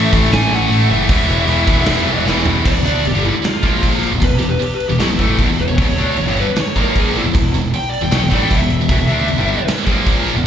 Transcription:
Already playing: overdriven electric guitar A2 E3 A3, distorted electric guitar A2 E3 A3 C#4 E4, tonewheel organ A3 E4 B4, lead electric guitar E5
0.13 picked electric bass A1, overdriven electric guitar A2 E3 A3, kick
0.25 snare
0.31 picked electric bass A1, overdriven electric guitar A2 E3 A3, lead electric guitar G#5, snare, open hi-hat
0.52 picked electric bass A1, lead electric guitar F#5
0.70 picked electric bass A1, overdriven electric guitar A2 E3 A3, open hi-hat
0.89 picked electric bass F#1, overdriven electric guitar A2 E3 A3, lead electric guitar E5
1.08 picked electric bass E1, overdriven electric guitar E2 B2 E3, tonewheel organ E3 B3 F#4, distorted electric guitar G#3 B3, kick, open hi-hat
1.12 distorted electric guitar E4
1.29 picked electric bass E1
1.47 picked electric bass E1, overdriven electric guitar E2 B2 E3, open hi-hat
1.67 picked electric bass E1, overdriven electric guitar E2 B2 E3, kick
1.78 snare
1.86 picked electric bass E1, overdriven electric guitar E2 B2 E3, snare, open hi-hat
2.07 picked electric bass E1
2.26 picked electric bass E1, overdriven electric guitar E2 B2 E3, snare
2.46 picked electric bass E1, overdriven electric guitar E2 B2 E3, floor tom
2.65 picked electric bass E1, overdriven electric guitar E2 B2, lead electric guitar D5, kick, crash
2.75 picked electric bass E1, overdriven electric guitar E2 B2
2.84 picked electric bass D2, overdriven electric guitar D3 A3 D4, crash
3.04 picked electric bass E1, overdriven electric guitar E2 B2, lead electric guitar G4, crash
3.14 picked electric bass G1, overdriven electric guitar G2 D3 G3
3.25 lead electric guitar E4, crash
3.33 muted distorted electric guitar stroke, muted overdriven electric guitar stroke, muted picked electric bass stroke
3.43 muted overdriven electric guitar stroke, muted distorted electric guitar stroke, muted picked electric bass stroke, snare, crash
3.48 lead electric guitar F4
3.62 picked electric bass A#1, overdriven electric guitar A#2 F3 A#3, kick, crash
3.83 kick, crash
4.03 snare, crash
4.11 picked electric bass E1, overdriven electric guitar E2 B2
4.20 picked electric bass E1, overdriven electric guitar E2 B2, kick, crash
4.24 lead electric guitar B4
4.37 picked electric bass E1, overdriven electric guitar E2 B2, lead electric guitar G4
4.42 crash
4.49 lead electric guitar B4
4.59 lead electric guitar G4, muted distorted electric guitar stroke, muted picked electric bass stroke, muted overdriven electric guitar stroke, crash
4.74 lead electric guitar B4
4.80 crash
4.88 picked electric bass E1, overdriven electric guitar E2 B2, lead electric guitar G4
4.98 picked electric bass B1, overdriven electric guitar B2 F#3, lead electric guitar E4, snare, crash
5.08 picked electric bass E1, overdriven electric guitar E2 B2
5.19 picked electric bass A1, overdriven electric guitar A2 E3 A3, kick, crash
5.38 picked electric bass E1, overdriven electric guitar E2 B2, kick, crash
5.48 picked electric bass E1, overdriven electric guitar E2 B2
5.59 lead electric guitar C#5, snare, crash
5.67 picked electric bass E1, overdriven electric guitar E2 B2
5.77 picked electric bass E1, overdriven electric guitar E2 B2, kick, crash
5.87 picked electric bass E1, overdriven electric guitar E2 B2
5.97 picked electric bass D2, overdriven electric guitar D3 A3 D4, crash
6.16 picked electric bass E1, overdriven electric guitar E2 B2, crash
6.26 picked electric bass G1, overdriven electric guitar G2 D3 G3
6.37 lead electric guitar B4, crash
6.45 muted overdriven electric guitar stroke, muted picked electric bass stroke, muted distorted electric guitar stroke
6.56 lead electric guitar C#5, muted overdriven electric guitar stroke, muted picked electric bass stroke, muted distorted electric guitar stroke, snare, crash
6.75 picked electric bass A#1, overdriven electric guitar A#2 F3 A#3, kick, crash
6.81 lead electric guitar A#4
6.96 lead electric guitar G#4, kick, crash
7.16 lead electric guitar E4, snare, crash
7.24 picked electric bass E1, overdriven electric guitar E2 B2
7.34 picked electric bass E1, overdriven electric guitar E2 B2, kick, crash
7.52 picked electric bass E1, overdriven electric guitar E2 B2, crash
7.71 muted overdriven electric guitar stroke, muted picked electric bass stroke, muted distorted electric guitar stroke, crash
7.75 lead electric guitar G5
7.89 lead electric guitar D5, crash
8.02 picked electric bass E1, overdriven electric guitar E2 B2, lead electric guitar G5
8.11 picked electric bass B1, overdriven electric guitar B2 F#3, snare, crash
8.16 lead electric guitar G5
8.21 picked electric bass E1, overdriven electric guitar E2 B2
8.30 picked electric bass A1, overdriven electric guitar A2 E3 A3, lead electric guitar D5, kick, crash
8.42 lead electric guitar G5
8.50 picked electric bass E1, overdriven electric guitar E2 B2, kick, crash
8.57 picked electric bass E1, overdriven electric guitar E2, lead electric guitar E5
8.61 overdriven electric guitar B2
8.70 crash
8.78 picked electric bass E1, overdriven electric guitar E2 B2
8.88 picked electric bass E1, overdriven electric guitar E2 B2, tonewheel organ E3 B3 F#4, kick, crash
8.98 picked electric bass E1, overdriven electric guitar E2 B2
9.05 picked electric bass D2, overdriven electric guitar D3 A3 D4, crash
9.10 distorted electric guitar D3 A3
9.26 picked electric bass E1, overdriven electric guitar E2 B2, crash
9.36 picked electric bass G1, overdriven electric guitar G2 D3 G3
9.48 crash
9.56 muted overdriven electric guitar stroke, muted picked electric bass stroke, muted distorted electric guitar stroke
9.66 muted picked electric bass stroke, muted overdriven electric guitar stroke, muted distorted electric guitar stroke, snare, crash
9.85 picked electric bass A#1, overdriven electric guitar A#2 F3 A#3, tonewheel organ A#3 F4 C5, kick, crash
10.06 kick, crash
10.26 snare, crash
10.35 picked electric bass E1, overdriven electric guitar E2 B2, tonewheel organ E4 B4 F#5

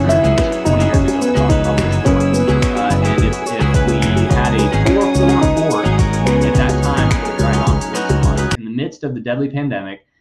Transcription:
Already playing: fretless electric bass F#1, clean electric guitar F#3 B3 C#4 E4 G#4, grand piano C#4, string section B4 F#5 G#5 E6, synth texture G#5
0.09 grand piano E4, synth pluck C#5, shaker
0.22 fretless electric bass C#2, clean electric guitar F#3 B3 C#4 E4 G#4, shaker
0.38 synth pluck B4, finger snap, kick, open hi-hat, high bongo, shaker
0.52 synth pluck G#4, open hi-hat, shaker
0.65 fretless electric bass F#1, grand piano D#4, high bongo, shaker
0.79 clean electric guitar F#3 B3 C#4 E4 G#4, synth pluck F#4, open hi-hat, shaker
0.93 fretless electric bass F#1, grand piano C#4, synth pluck C#5, kick, open hi-hat, shaker
1.08 open hi-hat, high bongo, shaker
1.21 grand piano B3, synth pluck B4, shaker
1.35 fretless electric bass C#2, clean electric guitar F#3 B3 C#4 E4 G#4, synth pluck G#4, high bongo, shaker
1.49 clean electric guitar E3 F#3 B3 C#4 B4, grand piano D#4, kick, open hi-hat, shaker
1.64 synth pluck F#4, open hi-hat, shaker
1.78 fretless electric bass F#1, synth pluck C#5, finger snap, high bongo, shaker
1.92 open hi-hat, shaker
2.05 fretless electric bass F#1, clean electric guitar F#3 B3 C#4 E4 G#4, grand piano C#4, synth pluck B4, kick, open hi-hat, high bongo, shaker
2.20 synth pluck G#4, open hi-hat, shaker
2.33 grand piano B3, shaker
2.47 fretless electric bass C#2, clean electric guitar F#3 B3 C#4 E4 G#4, synth pluck F#4, high bongo, shaker
2.62 synth pluck C#5, finger snap, kick, open hi-hat, shaker
2.76 open hi-hat, high bongo, shaker
2.90 fretless electric bass F#1, synth pluck B4, shaker
3.03 clean electric guitar F#3 B3 C#4 E4 G#4, synth pluck G#4, open hi-hat, shaker
3.18 fretless electric bass F#1, kick, open hi-hat, high bongo, shaker
3.33 synth pluck F#4, open hi-hat, shaker
3.46 synth pluck C#5, high bongo, shaker
3.59 fretless electric bass C#2, clean electric guitar F#3 B3 C#4 E4 G#4, shaker
3.73 clean electric guitar F#3 B3 C#4 E4 B4, synth pluck B4, kick, open hi-hat, shaker
3.87 synth pluck G#4, open hi-hat, high bongo, shaker
4.02 fretless electric bass F#1, finger snap, shaker
4.16 synth pluck F#4, open hi-hat, high bongo, shaker
4.29 fretless electric bass C#2, clean electric guitar F#3 B3 C#4 D#4 G#4, synth pluck C#5, string section C#5 F#5 G#5 D#6, kick, open hi-hat, shaker
4.45 open hi-hat, shaker
4.59 synth pluck B4, high bongo, shaker
4.71 fretless electric bass G#1, clean electric guitar F#3 B3 C#4 D#4 G#4, synth pluck G#4, shaker
4.85 grand piano C#4, finger snap, kick, open hi-hat, high bongo, shaker
5.01 synth pluck F#4, open hi-hat, shaker
5.15 fretless electric bass C#2, synth pluck C#5, shaker
5.23 grand piano C#4
5.27 clean electric guitar F#3 B3 C#4 D#4 G#4, open hi-hat, high bongo, shaker
5.41 fretless electric bass C#2, grand piano D#4, synth pluck B4, kick, open hi-hat, shaker
5.56 synth pluck G#4, open hi-hat, high bongo, shaker
5.71 shaker
5.83 fretless electric bass G#1, clean electric guitar F#3 B3 C#4 D#4 G#4, synth pluck F#4, shaker
5.97 clean electric guitar F#3 B3 C#4 D#4 A#4, synth pluck C#5, kick, open hi-hat, high bongo, shaker
6.13 open hi-hat, shaker
6.25 fretless electric bass C#2, grand piano B3, synth pluck B4, finger snap, high bongo, shaker
6.41 synth pluck G#4, open hi-hat, shaker
6.53 fretless electric bass C#2, clean electric guitar F#3 B3 C#4 D#4 G#4, string section F6, kick, open hi-hat, shaker
6.69 synth pluck F#4, open hi-hat, high bongo, shaker
6.83 synth pluck C#5, shaker
6.96 fretless electric bass G#1, clean electric guitar F#3 B3 C#4 D#4 G#4, open hi-hat, high bongo, shaker
7.11 synth pluck B4, finger snap, kick, open hi-hat, shaker
7.25 synth pluck G#4, open hi-hat, shaker
7.39 fretless electric bass C#2, high bongo, shaker
7.51 clean electric guitar F#3 B3 C#4 D#4 G#4, synth pluck F#4, open hi-hat, shaker
7.66 fretless electric bass C#2, synth pluck C#5, kick, open hi-hat, high bongo, shaker
7.81 open hi-hat, shaker
7.93 clean electric guitar F#3 B3 C#4 D#4 F#4, synth pluck B4, shaker
8.09 fretless electric bass C#2, synth pluck G#4, open hi-hat, high bongo, shaker
8.23 kick, open hi-hat, shaker
8.36 clean electric guitar F#3 B3 C#4 D#4 B4, synth pluck F#4, open hi-hat, high bongo, shaker
8.51 fretless electric bass G#1, synth pluck C#5, finger snap, shaker

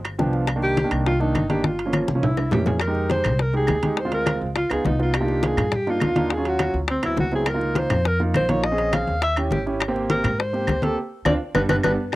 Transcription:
Already playing: upright bass G1
0.04 high bongo, high conga, high timbale, claves
0.18 upright bass C2, grand piano F3 B3 D4 G5, high bongo, low bongo, high conga
0.33 grand piano F5, high bongo, high conga
0.47 high bongo, high conga, high timbale, claves
0.56 grand piano D#3 A#3 D4
0.62 alto saxophone G4, high bongo, high conga
0.77 high bongo, high conga, high timbale
0.84 grand piano D#3 A#3 D4
0.91 upright bass C2, high conga, high timbale, claves
1.06 alto saxophone F4, high bongo, high conga
1.20 grand piano D#3 A#3 D4, alto saxophone D#4, high bongo, high conga
1.35 upright bass G1, high bongo, low bongo, high conga, high timbale, claves
1.49 grand piano D#3 A#3 D4, alto saxophone G4, high bongo, high conga, high timbale
1.64 alto saxophone F4, high bongo, high conga
1.79 high bongo, high timbale
1.86 grand piano F3 A#3 C#4
1.93 high bongo, high conga, high timbale, claves
2.08 upright bass C2, high bongo, high conga
2.15 grand piano F3 A#3 C#4
2.23 alto saxophone E4, low conga, high timbale
2.37 low bongo, high timbale, claves
2.51 upright bass F2, grand piano E3 A#3 C#4, alto saxophone G4, low bongo, low conga, low timbale
2.66 alto saxophone G#4, low bongo, low conga, low timbale
2.80 alto saxophone A#4, high bongo, high conga, high timbale, claves
2.87 grand piano G#3 D#4 G4
2.95 high bongo, high conga
3.10 alto saxophone C5, high bongo, high conga, high timbale
3.24 upright bass C2, high conga, low conga, high timbale, claves
3.39 alto saxophone A#4, high bongo, high conga
3.53 grand piano G#3 D#4 G4, alto saxophone G#4, high bongo, high conga
3.67 upright bass D2, high bongo, low bongo, high conga, high timbale, low timbale, claves
3.82 grand piano G#3 D#4 G4, high bongo, high conga, high timbale
3.97 alto saxophone C5, high bongo, high conga
4.05 grand piano G#3 C4 F4
4.12 alto saxophone A#4, high bongo, high conga, high timbale
4.26 high bongo, high conga, high timbale, claves
4.41 upright bass C#2, high conga
4.56 alto saxophone F4, high bongo, high conga, high timbale
4.70 upright bass C#2, grand piano B3 D#4 F4, alto saxophone G#4, high bongo, high conga, high timbale, claves
4.85 upright bass C2, alto saxophone D#4, high bongo, low bongo, high conga, low timbale
4.99 grand piano B3 D#4 F4, alto saxophone F4, high bongo, high conga
5.14 alto saxophone G4, high bongo, high conga, high timbale, claves
5.21 grand piano A#3 D4 D#4 F4
5.28 high bongo, high conga
5.43 alto saxophone G#4, high bongo, high conga, high timbale
5.57 upright bass G2, high conga, low conga, high timbale, claves
5.72 alto saxophone G4, high bongo, high conga, low conga
5.87 grand piano A#3 D4 D#4 F4, alto saxophone F4, high bongo, high conga
6.00 upright bass D#2, high bongo, low bongo, high conga, high timbale, claves
6.16 grand piano A#3 D4 D#4 F4, high bongo, high conga, high timbale
6.30 alto saxophone G#4, high bongo, high conga
6.37 grand piano F#3 C#4 F4
6.45 alto saxophone F#4, high bongo, high conga, high timbale
6.59 high bongo, high conga, high timbale, claves
6.74 upright bass D2, high conga
6.88 alto saxophone C4, high bongo, high conga, high timbale
7.03 upright bass D2, grand piano F#3 B3 C4 E4, alto saxophone E4, high bongo, high conga, high timbale, claves
7.17 upright bass C#2, alto saxophone F#4, high bongo, low bongo, high conga, low timbale
7.32 grand piano F#3 B3 C4 E4, alto saxophone G#4, high bongo, high conga
7.46 alto saxophone A#4, high bongo, high conga, high timbale, claves
7.54 grand piano A#3 D#4 F4
7.61 high bongo, high conga
7.75 alto saxophone C5, high bongo, high conga, high timbale
7.90 upright bass F2, high conga, low conga, high timbale, claves
8.05 alto saxophone A#4, high bongo, high conga
8.20 grand piano A#3 D#4 F4, high bongo, high conga
8.34 upright bass A#1, alto saxophone C5, high bongo, low bongo, high conga, high timbale, claves
8.49 grand piano A#3 D#4 F4, alto saxophone C#5, high bongo, high conga, high timbale
8.63 alto saxophone D#5, high bongo, high conga
8.71 grand piano C4 C#4 G#4
8.78 high bongo, high conga, high timbale
8.93 alto saxophone F5, high bongo, high conga, high timbale, claves
9.07 upright bass D#2, high conga
9.22 alto saxophone E5, high bongo, high conga, high timbale
9.36 grand piano C#4 E4 G4, high bongo, high conga, high timbale, claves
9.51 upright bass G#1, alto saxophone G4, high bongo, low bongo, high conga, low timbale
9.66 grand piano C#4 E4 G4, high bongo, high conga
9.80 high bongo, high conga, high timbale, claves
9.88 grand piano A#3 C4 G4
9.96 high bongo, high conga
10.10 alto saxophone A#4, high bongo, high conga, high timbale
10.24 upright bass G#2, high conga, low conga, high timbale, claves
10.38 alto saxophone C5, high bongo, high conga
10.53 grand piano A#3 C4 G4, high bongo, high conga
10.67 upright bass D2, high bongo, low bongo, high conga, high timbale, claves
10.82 grand piano A#3 C4 G4, alto saxophone A4, high bongo, high conga, high timbale
11.25 upright bass D2, grand piano C4 D4 F4, alto saxophone D5, high bongo, high conga, high timbale, claves
11.54 upright bass G1, grand piano G3 B3 D4, alto saxophone B4, high bongo, high conga, high timbale, claves
11.69 upright bass G1, grand piano G3 B3 D4, alto saxophone B4, high bongo, high conga, high timbale, claves
11.83 upright bass G1, grand piano G3 B3 D4, alto saxophone B4, high bongo, high conga, high timbale, claves
12.12 claves

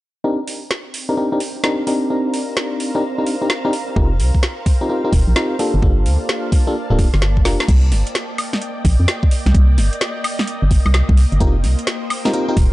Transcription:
0.24 fm electric piano C4 D4 D#4 G4 A#4, string machine C4 A#4 D5 G5 A#5, ambient pad C5
0.47 open hi-hat
0.58 ambient pad F5
0.71 snare
0.94 open hi-hat
1.09 fm electric piano C4 D4 D#4 G4 A#4, ambient pad A#5
1.17 fm electric piano C4 D4 D#4 G4 A#4
1.32 fm electric piano C4 D4 D#4 G4 A#4
1.40 open hi-hat
1.64 fm electric piano C4 D4 D#4 G4 A#4, snare
1.87 fm electric piano C4 D4 D#4 G4 A#4, open hi-hat
2.10 fm electric piano C4 D4 D#4 G4 A#4, string machine F5
2.34 open hi-hat
2.57 snare
2.80 open hi-hat
2.95 fm electric piano C4 D4 D#4 G4 A#4
3.18 fm electric piano C4 D4 D#4 G4 A#4
3.27 open hi-hat
3.42 fm electric piano C4 D4 D#4 G4 A#4
3.50 snare
3.65 fm electric piano C4 D4 D#4 G4 A#4
3.73 open hi-hat
3.96 fm bass F1, fm electric piano C4 D#4 F4 G4 A#4, string machine C5 G5, kick
4.20 fm bass C2, open hi-hat
4.35 kick
4.43 snare
4.66 kick, open hi-hat
4.81 fm electric piano C4 D#4 F4 G4 A#4
4.89 fm electric piano C4 D#4 F4 G4 A#4
5.04 fm electric piano C4 D#4 F4 G4 A#4
5.13 fm bass D#1, kick, open hi-hat
5.28 fm bass A#1
5.36 fm electric piano C4 D#4 F4 G4 A#4, snare
5.59 string machine A#3 D5 F5 A5, fm electric piano A#3 D4 F4 G4 A4, open hi-hat
5.74 fm bass G1
5.82 fm bass G1, fm electric piano A#3 D4 F4 G4 A4, kick
6.06 fm bass D2, open hi-hat
6.29 snare
6.52 kick, open hi-hat
6.67 fm electric piano A#3 D4 F4 G4 A4
6.90 fm bass D1, fm electric piano A#3 D4 F4 G4 A4
6.99 kick, open hi-hat
7.14 fm bass G1, snare
7.22 snare
7.37 kick
7.45 fm bass F1, fm electric piano A#3 D4 F4 G4 A#4, snare, open hi-hat
7.60 snare
7.68 fm bass C2, string machine A#3 D5 D#5 G5, kick, closed hi-hat, crash
7.92 fm bass G1, snare, open hi-hat
8.07 closed hi-hat
8.15 snare, closed hi-hat
8.38 open hi-hat, high woodblock
8.53 snare
8.62 closed hi-hat
8.85 fm bass A#1, kick, open hi-hat
9.00 fm bass F2
9.08 snare, closed hi-hat
9.23 kick
9.31 open hi-hat
9.46 fm bass C2, snare, closed hi-hat
9.54 fm bass C2, kick, closed hi-hat
9.78 fm bass G1, snare, open hi-hat
9.93 closed hi-hat
10.01 snare, closed hi-hat
10.24 open hi-hat, high woodblock
10.39 snare
10.47 closed hi-hat
10.62 fm bass G1
10.71 kick, open hi-hat
10.86 fm bass C2, high woodblock
10.94 snare, closed hi-hat, high woodblock
11.09 fm bass C2, kick
11.17 open hi-hat
11.32 fm bass G1, closed hi-hat
11.40 fm bass F1, fm electric piano C4 D#4 F4 G4 A#4, string machine C5 G5, kick, closed hi-hat
11.64 fm bass C2, snare, open hi-hat
11.79 closed hi-hat
11.87 snare, closed hi-hat
12.10 open hi-hat, high woodblock
12.25 fm electric piano C4 D#4 F4 G4 A#4, snare
12.34 fm electric piano C4 D#4 F4 G4 A#4, closed hi-hat
12.48 fm electric piano C4 D#4 F4 G4 A#4
12.57 fm bass D#1, kick, open hi-hat

